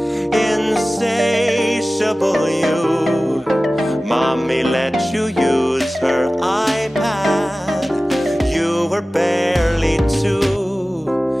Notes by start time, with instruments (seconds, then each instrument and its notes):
0.32 synth pluck G3 A#3 D4 F4 F5
0.75 synth pluck G3 A#3 D4 F4 F5
1.19 synth pluck D5
1.33 synth pluck D#5
1.48 synth pluck D5
2.34 synth pluck G3 A#3 D4 F4 D5
2.63 synth pluck G3 C4 D#4 G4 D#5
3.06 synth pluck G3 C4 D#4 G4 D#5
3.49 synth pluck G3 C4 D#4 G4 C5
3.64 synth pluck D5
3.78 synth pluck G3 C4 D#4 G4 D#5
4.21 synth pluck G3 C4 D#4 G4
4.65 synth pluck G3 C4 D#4 G4
4.93 synth pluck G3 A#3 D4 F4 F5
5.37 synth pluck G3 A#3 D4 F4 F5
5.80 synth pluck D5, snare, clap
5.95 synth pluck D#5
6.09 synth pluck D5
6.67 snare, clap
6.96 synth pluck G3 A#3 D4 F4 D5
7.24 synth pluck G3 C4 D#4 G4 D#5
7.68 synth pluck G3 C4 D#4 G4 D#5
7.82 snare
8.11 synth pluck G3 C4 D#4 G4 C5, snare, clap
8.26 synth pluck D5
8.40 synth pluck D#5, kick, snare
9.55 upright bass G1, synth pluck G3 A#3 D4 F4, kick, crash
9.99 upright bass A1, synth pluck G3 A#3 D4 F4, kick
10.13 snare
10.42 upright bass G1, snare, clap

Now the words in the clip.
insatiable you. Mommy let you use her iPad. You were barely two,